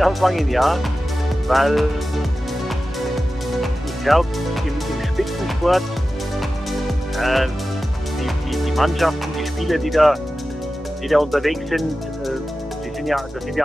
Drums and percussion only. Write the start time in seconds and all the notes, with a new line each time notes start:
0.04 closed hi-hat, shaker
0.15 open hi-hat, shaker
0.27 closed hi-hat, shaker
0.38 kick, closed hi-hat, shaker
0.50 closed hi-hat, shaker
0.62 open hi-hat, shaker
0.74 shaker
0.85 kick, clap, closed hi-hat, shaker
0.97 closed hi-hat, shaker
1.08 open hi-hat, shaker
1.20 cross-stick, closed hi-hat, shaker
1.31 kick, closed hi-hat, shaker
1.43 open hi-hat, shaker
1.55 open hi-hat, shaker
1.66 closed hi-hat, shaker
1.78 kick, clap, closed hi-hat, shaker
1.90 closed hi-hat, shaker
2.01 open hi-hat, shaker
2.13 shaker
2.24 kick, closed hi-hat, ride, shaker
2.36 closed hi-hat, shaker
2.48 open hi-hat, ride, shaker
2.59 closed hi-hat, shaker
2.71 kick, clap, closed hi-hat, ride, shaker
2.83 closed hi-hat, shaker
2.94 open hi-hat, ride, shaker
3.06 cross-stick, closed hi-hat, shaker
3.18 kick, closed hi-hat, ride, shaker
3.29 closed hi-hat, shaker
3.41 open hi-hat, ride, shaker
3.53 closed hi-hat, shaker
3.64 kick, clap, closed hi-hat, ride, shaker
3.76 closed hi-hat, shaker
3.87 open hi-hat, ride, shaker
3.99 closed hi-hat, shaker
4.11 kick, closed hi-hat, ride, shaker
4.22 closed hi-hat, shaker
4.34 open hi-hat, ride, shaker
4.46 closed hi-hat, shaker
4.57 kick, clap, closed hi-hat, ride, shaker
4.69 closed hi-hat, shaker
4.80 open hi-hat, ride, shaker
4.92 cross-stick, closed hi-hat, shaker
5.04 kick, closed hi-hat, ride, shaker
5.15 open hi-hat, shaker
5.27 open hi-hat, ride, shaker
5.38 closed hi-hat, shaker
5.50 kick, clap, closed hi-hat, ride, shaker
5.62 closed hi-hat, shaker
5.73 open hi-hat, ride, shaker
5.85 closed hi-hat, shaker
5.97 kick, closed hi-hat, ride, shaker
6.08 closed hi-hat, shaker
6.20 open hi-hat, ride, shaker
6.31 closed hi-hat, shaker
6.43 kick, clap, closed hi-hat, ride, shaker
6.55 closed hi-hat, shaker
6.66 open hi-hat, ride, shaker
6.78 cross-stick, closed hi-hat, shaker
6.90 kick, closed hi-hat, ride, shaker
7.01 closed hi-hat, shaker
7.13 open hi-hat, ride, shaker
7.25 closed hi-hat, shaker
7.36 kick, clap, closed hi-hat, ride, shaker
7.48 closed hi-hat, shaker
7.59 open hi-hat, ride, shaker
7.71 closed hi-hat, shaker
7.83 kick, closed hi-hat, ride, shaker
7.94 clap, closed hi-hat, shaker
8.06 open hi-hat, ride, shaker
8.18 closed hi-hat, shaker
8.29 kick, clap, closed hi-hat, ride, shaker
8.41 closed hi-hat, shaker
8.53 open hi-hat, ride, shaker
8.64 cross-stick, closed hi-hat, shaker
8.76 closed hi-hat, ride, shaker
8.87 open hi-hat, shaker
8.99 cross-stick, open hi-hat, ride, shaker
9.11 closed hi-hat, shaker
9.22 clap, closed hi-hat, ride, shaker
9.34 closed hi-hat, shaker
9.46 open hi-hat, ride, shaker
9.57 closed hi-hat, shaker
9.69 closed hi-hat, shaker
9.80 closed hi-hat, shaker
9.92 closed hi-hat, shaker
10.04 closed hi-hat, shaker
10.15 closed hi-hat, shaker
10.27 closed hi-hat, shaker
10.39 closed hi-hat, shaker
10.50 cross-stick, closed hi-hat, shaker
10.62 closed hi-hat, shaker
10.73 closed hi-hat, shaker
10.85 cross-stick, closed hi-hat, shaker
10.97 closed hi-hat, shaker
11.08 closed hi-hat, shaker
11.20 closed hi-hat, shaker
11.32 closed hi-hat, shaker
11.43 closed hi-hat, shaker
11.55 closed hi-hat, shaker
11.66 closed hi-hat, shaker
11.78 closed hi-hat, shaker
11.90 closed hi-hat, shaker
12.01 closed hi-hat, shaker
12.13 closed hi-hat, shaker
12.25 closed hi-hat, shaker
12.36 cross-stick, closed hi-hat, shaker
12.48 closed hi-hat, shaker
12.59 closed hi-hat, shaker
12.71 cross-stick, closed hi-hat, shaker
12.83 closed hi-hat, shaker
12.94 closed hi-hat, shaker
13.06 closed hi-hat, shaker
13.18 closed hi-hat, shaker
13.29 closed hi-hat, shaker
13.41 closed hi-hat, shaker
13.52 closed hi-hat, shaker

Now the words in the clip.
anfangen, ja, weil ich glaube, im, im Spitzensport äh, die, die, die Mannschaften, die Spieler, die da, die da unterwegs sind, äh, die sind ja, das sind ja